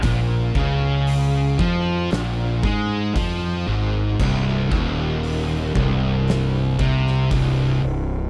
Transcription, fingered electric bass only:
X:1
M:4/4
L:1/8
Q:1/4=58
K:Cphr
V:1 name="Fingered electric bass" clef=bass
B,,, D,,2 F,, B,,, A,, F,, A,,, | C,,, E,,,2 C,,,2 C,, C,,, C,,, |]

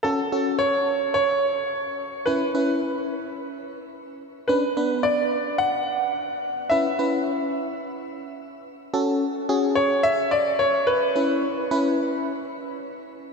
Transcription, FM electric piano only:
X:1
M:4/4
L:1/8
Q:1/4=108
K:F#m
V:1 name="FM electric piano"
[CFA] [CFA]2 z4 z | [CEB] [CEB]2 z4 z | [CDB] [B,DB]2 z4 z | [CEB] [CEB]2 z4 z |
[CFA] z [CFG]2 z4 | [CEB] z [CEB]2 z4 |]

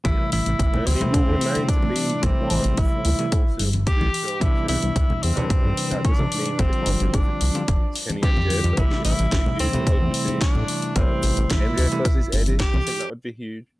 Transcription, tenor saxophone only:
X:1
M:4/4
L:1/8
Q:1/4=110
K:Am
V:1 name="Tenor saxophone"
E E2 C3 D2 | C2 E3 z G2 | E E2 C3 D2 | C2 D3 z G2 |
E E2 C3 D2 | C2 E3 z G2 |]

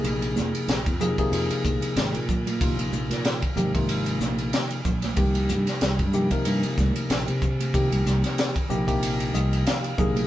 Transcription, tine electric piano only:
X:1
M:4/4
L:1/16
Q:"Swing 16ths" 1/4=94
K:Cm
V:1 name="Tine electric piano"
z16 | z16 | z16 | z8 z2 e2 f4 |]
V:2 name="Tine electric piano"
[C,F,B,EA]4- [C,F,B,EA] z [C,F,B,EA] [C,F,B,EA]6- [C,F,B,EA] z2 | [C,F,B,EF]4- [C,F,B,EF] z [C,F,B,EG] [C,F,B,EF]6- [C,F,B,EF] z2 | [C,F,B,EG]4- [C,F,B,EG] z [C,F,B,EG] [C,F,B,EB]6- [C,F,B,EB] z2 | [C,F,B,EG]4- [C,F,B,EG] z [C,F,B,EG] [C,F,B,EG]6- [C,F,B,EG] [C,F,B,EA]2 |]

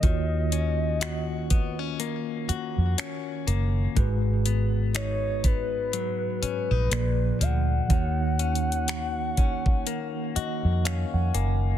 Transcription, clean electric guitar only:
X:1
M:4/4
L:1/16
Q:"Swing 16ths" 1/4=61
K:D#m
V:1 name="Clean electric guitar"
D,2 C2 F2 B, C A,2 F2 C2 A,2 | G,,2 B,2 D2 B,2 F,2 C D A,,2 E,2 | D,2 C2 F2 C2 A,2 F2 C2 A,2 |]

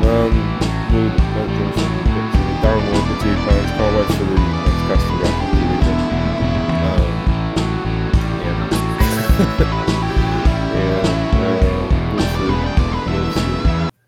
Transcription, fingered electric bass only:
X:1
M:4/4
L:1/8
Q:1/4=104
K:A
V:1 name="Fingered electric bass" clef=bass
A,,, A,,, A,,, A,,, A,,, A,,, A,,, A,, | E,,, E,,, E,,, E,,, E,,, E,,, E,,, E,, | E,,, E,,, E,,, E,,, E,,, E,,, E,,, E,, | A,,, A,,, A,,, A,,, A,,, A,,, A,,, A,, |
A,,, A,,, A,,, A,,, A,,, A,,, A,,, A,, | E,,, E,,, E,,, E,,, E,,, E,,, E,,, E,, |]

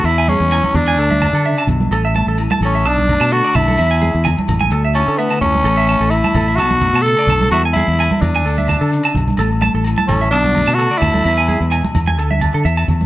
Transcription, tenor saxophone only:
X:1
M:4/4
L:1/8
Q:"Swing 16ths" 1/4=129
K:A
V:1 name="Tenor saxophone"
E C2 D4 z | z3 C D2 F E- | E2 z3 C B, C- | C2 E2 F2 A2 |
F E2 D4 z | z3 C D2 F E- | E2 z6 |]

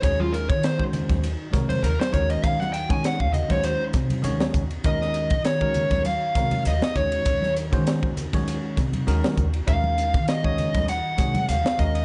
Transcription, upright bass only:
X:1
M:4/4
L:1/16
Q:"Swing 16ths" 1/4=100
K:Ebdor
V:1 name="Upright bass" clef=bass
E,,3 E,2 E,,2 E,,2 z C,2 E,, z E,,2 | E,,3 E,2 E,,2 E,,2 z C,2 E,, z E,,2 | E,,3 E,2 E,,2 E,,2 z C,2 E,, z E,,2 | E,,3 E,2 E,,2 E,,2 z C,2 E,, z E,,2 |
E,,3 E,2 E,,2 E,,2 z C,2 E,, z E,,2 |]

